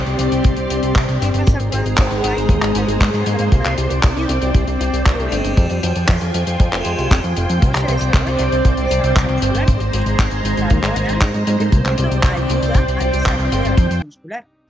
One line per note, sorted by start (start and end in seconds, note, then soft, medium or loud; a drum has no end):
0.00 1.45 C4 medium
0.00 1.45 G4 medium
0.00 1.45 D5 medium
0.00 1.45 C6 medium
0.06 0.16 C2 medium
0.06 closed hi-hat soft
0.19 0.28 C2 medium
0.19 closed hi-hat loud
0.32 0.41 C2 medium
0.32 closed hi-hat medium
0.44 0.54 C2 loud
0.44 kick loud
0.44 closed hi-hat medium
0.56 0.67 C2 medium
0.56 closed hi-hat soft
0.70 0.80 C2 medium
0.70 closed hi-hat medium
0.83 0.92 C2 medium
0.83 closed hi-hat medium
0.95 1.05 C2 loud
0.95 kick loud
0.95 clap loud
0.95 closed hi-hat medium
1.09 1.18 C2 medium
1.09 closed hi-hat soft
1.21 1.31 G1 medium
1.21 closed hi-hat loud
1.34 1.44 G1 medium
1.34 closed hi-hat medium
1.47 1.57 G#1 loud
1.47 3.50 G#3 medium
1.47 3.50 G#4 medium
1.47 5.53 C5 medium
1.47 3.50 A#5 medium
1.47 kick loud
1.47 closed hi-hat medium
1.60 1.69 G#1 medium
1.60 closed hi-hat soft
1.72 1.82 G#1 loud
1.72 closed hi-hat loud
1.86 1.95 G#1 medium
1.86 closed hi-hat medium
1.97 2.08 G#1 loud
1.97 kick loud
1.97 clap loud
1.97 closed hi-hat medium
2.11 2.21 G#1 medium
2.11 closed hi-hat soft
2.24 2.33 G#1 medium
2.24 closed hi-hat loud
2.37 2.46 G#1 medium
2.37 closed hi-hat medium
2.49 2.59 D#2 loud
2.49 kick loud
2.49 closed hi-hat medium
2.62 2.72 G#1 medium
2.62 clap soft
2.62 closed hi-hat soft
2.75 2.85 G#1 medium
2.75 closed hi-hat medium
2.88 2.97 G#1 medium
2.88 closed hi-hat medium
3.00 3.10 G#2 loud
3.00 kick loud
3.00 clap loud
3.00 closed hi-hat medium
3.14 3.23 G#2 medium
3.14 closed hi-hat soft
3.26 3.36 G#2 medium
3.26 closed hi-hat loud
3.39 3.49 G#2 medium
3.39 closed hi-hat medium
3.52 3.62 C2 loud
3.52 5.55 C4 medium
3.52 5.55 D5 medium
3.52 9.64 G5 medium
3.52 kick loud
3.52 closed hi-hat medium
3.64 3.74 C2 medium
3.64 clap soft
3.64 closed hi-hat soft
3.78 3.87 C2 medium
3.78 closed hi-hat medium
3.90 4.00 C2 medium
3.90 closed hi-hat medium
4.03 4.13 C2 loud
4.03 kick loud
4.03 clap loud
4.03 closed hi-hat medium
4.16 4.26 C2 medium
4.16 closed hi-hat soft
4.29 4.39 C2 medium
4.29 closed hi-hat loud
4.42 4.51 C2 medium
4.42 closed hi-hat medium
4.55 4.64 C2 loud
4.55 kick loud
4.55 closed hi-hat medium
4.67 4.77 C2 medium
4.67 closed hi-hat soft
4.80 4.90 C2 medium
4.80 closed hi-hat medium
4.93 5.03 C2 medium
4.93 closed hi-hat medium
5.06 5.15 C2 loud
5.06 kick loud
5.06 clap loud
5.06 closed hi-hat medium
5.19 5.28 C2 medium
5.19 closed hi-hat soft
5.32 5.41 G1 medium
5.32 closed hi-hat loud
5.44 5.54 G1 medium
5.44 closed hi-hat medium
5.57 5.67 F2 loud
5.57 7.60 F4 medium
5.57 14.02 C5 medium
5.57 7.60 G#5 medium
5.57 kick loud
5.57 closed hi-hat medium
5.70 5.80 F2 medium
5.70 closed hi-hat soft
5.83 5.92 F2 medium
5.83 closed hi-hat loud
5.96 6.05 F2 medium
5.96 closed hi-hat medium
6.08 6.18 F2 loud
6.08 kick loud
6.08 clap loud
6.08 closed hi-hat medium
6.21 6.31 F2 medium
6.21 closed hi-hat soft
6.34 6.44 F2 medium
6.34 closed hi-hat loud
6.47 6.57 F2 medium
6.47 closed hi-hat medium
6.60 6.69 F2 loud
6.60 kick loud
6.60 closed hi-hat medium
6.73 6.82 F1 medium
6.73 clap soft
6.73 closed hi-hat soft
6.85 6.95 F2 medium
6.85 closed hi-hat loud
6.98 7.08 C2 medium
6.98 closed hi-hat medium
7.11 7.21 F1 loud
7.11 kick loud
7.11 clap loud
7.11 closed hi-hat medium
7.24 7.33 F2 medium
7.24 closed hi-hat soft
7.36 7.46 F1 medium
7.36 closed hi-hat medium
7.50 7.59 F2 medium
7.50 closed hi-hat medium
7.62 7.72 C2 loud
7.62 9.65 C4 medium
7.62 9.65 D5 medium
7.62 kick loud
7.62 closed hi-hat medium
7.75 7.85 C2 medium
7.75 clap soft
7.75 closed hi-hat soft
7.88 7.98 C2 loud
7.88 closed hi-hat medium
8.01 8.10 C2 medium
8.01 closed hi-hat medium
8.14 8.23 C2 loud
8.14 kick loud
8.14 clap loud
8.14 closed hi-hat medium
8.27 8.36 C2 medium
8.27 closed hi-hat soft
8.39 8.49 C2 medium
8.39 closed hi-hat loud
8.52 8.62 C2 medium
8.52 closed hi-hat medium
8.65 8.74 C2 loud
8.65 kick loud
8.65 closed hi-hat medium
8.77 8.87 C2 medium
8.77 closed hi-hat medium
8.91 9.00 C2 medium
8.91 closed hi-hat loud
9.04 9.13 C2 medium
9.04 closed hi-hat medium
9.16 9.26 C2 loud
9.16 kick loud
9.16 clap loud
9.16 closed hi-hat medium
9.29 9.39 C2 medium
9.29 closed hi-hat soft
9.42 9.51 G1 loud
9.42 closed hi-hat loud
9.55 9.64 G1 medium
9.55 closed hi-hat medium
9.68 9.77 G#1 loud
9.68 11.71 G#3 medium
9.68 11.71 G#4 medium
9.68 11.71 A#5 medium
9.68 kick loud
9.68 closed hi-hat medium
9.80 9.90 G#1 medium
9.80 closed hi-hat soft
9.93 10.03 G#1 medium
9.93 closed hi-hat loud
10.06 10.16 G#1 medium
10.06 closed hi-hat medium
10.19 10.28 G#1 loud
10.19 kick loud
10.19 clap loud
10.19 closed hi-hat medium
10.31 10.41 G#1 medium
10.31 closed hi-hat soft
10.44 10.54 G#1 medium
10.44 closed hi-hat medium
10.57 10.67 G#1 medium
10.57 closed hi-hat medium
10.70 10.80 D#2 loud
10.70 kick loud
10.70 closed hi-hat medium
10.83 10.92 G#1 medium
10.83 clap soft
10.83 closed hi-hat soft
10.96 11.05 G#1 medium
10.96 closed hi-hat loud
11.09 11.18 G#1 medium
11.09 closed hi-hat medium
11.21 11.31 G#2 loud
11.21 kick loud
11.21 clap loud
11.21 closed hi-hat medium
11.34 11.44 G#2 medium
11.34 closed hi-hat soft
11.47 11.57 G#2 medium
11.47 closed hi-hat medium
11.60 11.69 G#2 medium
11.60 closed hi-hat medium
11.72 11.82 C2 loud
11.72 13.76 C4 medium
11.72 13.76 D5 medium
11.72 14.02 G5 medium
11.72 kick loud
11.72 closed hi-hat medium
11.85 11.95 C2 medium
11.85 clap soft
11.85 closed hi-hat soft
11.98 12.08 C2 loud
11.98 closed hi-hat medium
12.11 12.21 C2 medium
12.11 closed hi-hat medium
12.23 12.33 C2 loud
12.23 kick loud
12.23 clap loud
12.23 closed hi-hat medium
12.37 12.46 C2 medium
12.37 closed hi-hat soft
12.50 12.59 C2 medium
12.50 closed hi-hat medium
12.62 12.72 C2 medium
12.62 closed hi-hat medium
12.74 12.84 C2 loud
12.74 kick loud
12.74 closed hi-hat medium
12.88 12.97 C2 medium
12.88 closed hi-hat soft
13.01 13.10 C2 medium
13.01 closed hi-hat medium
13.13 13.23 C2 medium
13.13 closed hi-hat medium
13.26 13.36 C2 loud
13.26 kick loud
13.26 clap loud
13.26 closed hi-hat medium
13.39 13.49 C2 medium
13.39 closed hi-hat soft
13.52 13.62 G1 loud
13.52 closed hi-hat loud
13.65 13.74 G1 medium
13.65 closed hi-hat medium
13.77 13.87 F2 loud
13.77 14.02 F4 medium
13.77 14.02 G#5 medium
13.77 kick loud
13.77 closed hi-hat medium
13.91 14.00 F2 medium
13.91 closed hi-hat soft